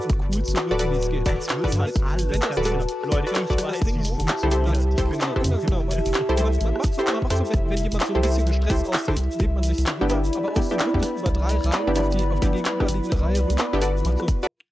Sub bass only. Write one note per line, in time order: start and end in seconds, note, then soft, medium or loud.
0.10 0.43 G1 medium
0.48 0.54 G1 loud
0.71 1.23 D1 medium
1.26 1.38 D1 medium
1.72 1.84 G2 medium
1.96 2.29 G1 medium
2.34 2.40 G1 loud
2.57 2.86 D1 medium
3.50 3.57 B1 loud
3.82 4.15 F1 medium
4.20 4.26 F1 loud
4.43 4.95 C2 medium
4.98 5.10 C2 medium
5.44 5.56 F2 medium
5.68 6.01 F1 medium
6.06 6.12 F1 loud
6.29 6.58 C2 medium
6.61 6.73 A1 medium
7.30 7.42 F2 loud
7.54 7.87 F1 loud
7.92 7.99 F1 loud
8.15 8.67 C2 medium
8.70 8.82 C2 medium
9.17 9.28 C2 medium
9.40 9.73 C2 medium
9.78 9.85 C2 loud
10.01 10.30 G1 medium
10.94 11.01 E2 loud
11.26 11.59 C2 medium
11.64 11.71 C2 loud
11.87 12.39 G1 medium
12.42 12.54 G1 medium
12.89 13.01 G1 medium
13.12 13.45 C2 medium
13.50 13.57 C2 loud
13.73 14.02 G1 medium
14.05 14.17 B1 loud